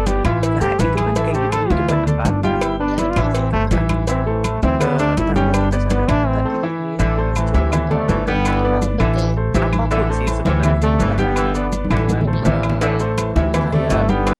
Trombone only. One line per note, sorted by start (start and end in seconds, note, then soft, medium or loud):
0.07 0.25 G4 medium
0.26 0.45 F4 medium
0.44 0.61 E4 loud
0.62 0.81 G4 loud
0.80 0.97 B4 loud
0.98 1.18 G#4 loud
1.17 1.35 A4 medium
1.34 1.54 G4 loud
1.52 1.72 A4 loud
1.70 1.91 F4 loud
1.90 2.07 E4 loud
2.07 2.23 A3 medium
2.25 2.43 D4 medium
2.43 2.63 F4 loud
2.62 2.79 E4 medium
2.80 3.00 D4 loud
2.99 3.12 E4 loud
3.10 3.25 F4 loud
3.23 3.37 D4 medium
3.35 3.52 C4 medium
3.53 3.64 A3 loud
4.08 4.25 C4 medium
4.27 4.47 E3 medium
4.46 4.63 A3 medium
4.64 4.82 C4 loud
4.81 4.99 B3 loud
4.99 5.19 D4 loud
5.18 5.34 E4 loud
5.35 5.55 C#4 medium
5.53 5.71 D4 medium
5.72 5.88 G3 medium
5.91 6.10 B3 loud
6.08 6.29 D4 loud
6.27 6.63 C4 loud